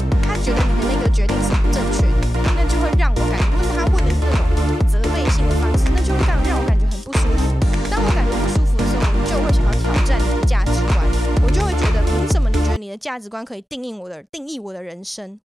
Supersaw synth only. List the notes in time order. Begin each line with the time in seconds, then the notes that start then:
0.12 G3 A#3 D4 F4 A#4
0.47 G3 A#3 D4 F4 A#4
0.82 G3 A#3 D4 F4 A#4
1.29 G3 A#3 D4 F4 A#4
1.64 G3 A#3 D4 F4 A#4
1.99 D4 F4 A#4
2.34 D4 F4 A#4
2.70 D4 F4 A#4
3.16 D4 F4 A#4
3.52 D4 F4 A#4
3.87 D4 F4 A4
4.22 D4 F4 A4
4.57 D4 F4 A4
5.04 D4 F4 A4
5.39 D4 F4 A4
5.74 C4 D#4 G4
6.10 C4 D#4 G4
6.45 C4 D#4 G4
7.15 C4 D#4 A4
7.62 G3 A#3 D4 F4 A#4
7.97 G3 A#3 D4 F4 A#4
8.32 G3 A#3 D4 F4 A#4
8.79 G3 A#3 D4 F4 A#4
9.14 G3 A#3 D4 F4 A#4
9.49 D4 F4 A#4
9.84 D4 F4 A#4
10.20 D4 F4 A#4
10.66 D4 F4 A#4
11.02 D4 F4 A#4
11.37 D4 F4 A4
11.72 D4 F4 A4
12.07 D4 F4 A4
12.54 D4 F4 A4